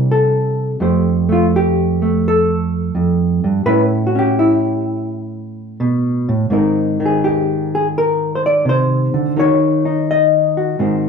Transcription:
0.00 0.78 C3 medium
0.00 0.78 G3 soft
0.00 0.79 D4 soft
0.00 0.79 E4 medium
0.00 0.11 A#4 loud
0.11 0.71 A4 medium
0.80 2.94 F2 medium
0.80 1.28 A3 soft
0.80 1.56 G4 soft
0.80 1.30 C5 soft
1.29 2.02 A3 medium
1.29 1.45 F4 medium
1.56 2.25 G4 medium
2.02 3.63 A3 soft
2.28 3.67 A4 medium
2.95 3.44 F2 medium
3.44 3.65 G2 medium
3.66 6.27 A2 medium
3.66 4.14 C#4 soft
3.66 4.06 E4 soft
3.66 3.82 B4 loud
4.07 4.38 F#4 medium
4.15 6.48 C#4 medium
4.15 5.10 G4 medium
4.39 6.30 E4 medium
5.80 6.29 B2 medium
6.29 6.50 A2 medium
6.50 9.33 G#2 medium
6.50 6.99 D#3 soft
6.50 9.34 C4 soft
6.50 7.24 D#4 soft
6.50 7.05 A#4 soft
7.00 9.35 D#3 medium
7.06 7.74 G#4 medium
7.24 8.43 G4 medium
7.75 7.87 G#4 medium
7.98 8.35 A#4 medium
8.35 8.46 C5 medium
8.46 8.66 D5 medium
8.65 9.13 C3 medium
8.69 9.38 C5 medium
9.14 9.36 D3 medium
9.36 10.78 D#3 medium
9.36 9.84 D#4 soft
9.36 10.56 F#4 soft
9.36 10.09 C#5 medium
9.85 10.76 D#4 medium
10.11 11.09 D#5 medium
10.57 10.76 F#4 soft
10.79 11.09 G#2 medium
10.79 11.09 D#3 soft
10.79 11.09 C4 soft
10.79 11.09 F#4 soft

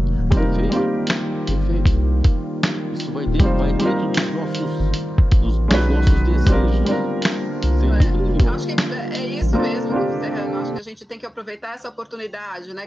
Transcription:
0.00 0.16 F1 loud
0.00 5.67 D#3 medium
0.00 0.29 F#3 medium
0.00 5.67 A#3 medium
0.00 0.29 F#4 medium
0.18 0.32 D#1 loud
0.31 0.68 F1 loud
0.31 0.64 G3 medium
0.31 5.67 G3 medium
0.31 0.65 C4 medium
0.31 0.66 D#4 medium
0.31 5.67 F4 medium
0.31 kick loud
0.31 closed hi-hat medium
0.36 0.66 F4 medium
0.36 0.67 A#4 loud
0.70 1.94 G3 medium
0.70 1.95 C4 medium
0.70 1.95 D#4 medium
0.70 closed hi-hat medium
0.74 1.96 F4 medium
0.74 1.97 G4 medium
1.07 finger snap loud
1.07 snare loud
1.07 closed hi-hat medium
1.47 1.84 G1 medium
1.47 closed hi-hat medium
1.85 2.22 C2 loud
1.85 kick loud
1.85 closed hi-hat medium
2.24 kick medium
2.24 closed hi-hat medium
2.63 finger snap medium
2.63 snare loud
2.63 closed hi-hat medium
3.00 closed hi-hat medium
3.27 3.39 D#1 loud
3.39 3.76 F1 loud
3.39 3.72 G3 medium
3.39 3.73 C4 medium
3.39 3.73 D#4 medium
3.39 kick loud
3.39 closed hi-hat medium
3.44 3.74 F4 medium
3.44 3.75 C5 medium
3.79 5.02 G3 medium
3.79 5.03 C4 medium
3.79 5.04 D#4 medium
3.79 closed hi-hat medium
3.84 5.05 F4 medium
3.84 5.06 A#4 loud
4.14 finger snap loud
4.14 snare loud
4.14 closed hi-hat medium
4.55 closed hi-hat medium
4.80 4.93 G1 medium
4.94 closed hi-hat medium
5.18 kick medium
5.32 5.68 A1 medium
5.32 kick medium
5.32 closed hi-hat medium
5.68 6.43 B1 loud
5.68 6.47 D#3 medium
5.68 6.34 G#3 medium
5.68 6.47 G#3 medium
5.68 6.47 B3 medium
5.68 6.35 C#4 medium
5.68 6.36 D#4 medium
5.68 6.47 F#4 medium
5.68 finger snap medium
5.68 snare loud
5.68 closed hi-hat medium
5.73 6.37 F#4 medium
5.73 6.38 B4 loud
6.07 kick medium
6.07 closed hi-hat medium
6.46 6.83 A#1 loud
6.46 9.52 D3 medium
6.46 6.79 G3 medium
6.46 9.52 G3 medium
6.46 9.52 A#3 medium
6.46 6.80 C4 medium
6.46 6.81 D4 medium
6.46 9.52 F4 medium
6.46 kick loud
6.46 closed hi-hat medium
6.51 6.82 F4 medium
6.51 6.82 A#4 loud
6.85 8.09 G3 medium
6.85 8.10 C4 medium
6.85 8.11 D4 medium
6.85 closed hi-hat medium
6.90 8.12 F4 medium
6.90 8.12 A#4 loud
7.22 finger snap loud
7.22 snare loud
7.22 closed hi-hat medium
7.63 7.99 C2 medium
7.63 closed hi-hat medium
8.00 8.37 F1 loud
8.00 kick medium
8.00 closed hi-hat medium
8.40 kick medium
8.40 closed hi-hat medium
8.78 finger snap medium
8.78 snare loud
8.78 closed hi-hat medium
9.15 closed hi-hat medium
9.41 9.55 A1 loud
9.53 10.79 C3 medium
9.53 9.86 A#3 medium
9.53 10.79 A#3 medium
9.53 9.87 C4 medium
9.53 10.79 D4 medium
9.53 9.88 D4 medium
9.53 10.79 A4 medium
9.58 9.89 F4 medium
9.58 9.90 A4 medium
9.89 10.79 A#3 medium
9.89 10.79 C4 medium
9.89 10.79 D4 medium
9.94 10.79 F4 medium
9.94 10.79 G4 loud

